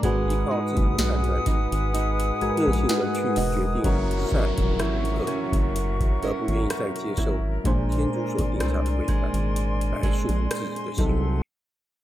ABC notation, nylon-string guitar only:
X:1
M:4/4
L:1/8
Q:"Swing 16ths" 1/4=63
K:F#mix
V:1 name="Nylon-string guitar"
G, D F D D2 [DFB] F | F,2 E C2 [CEA]2 E | A,,2 ^B, G,2 [G,B,=D]2 ^B,, |]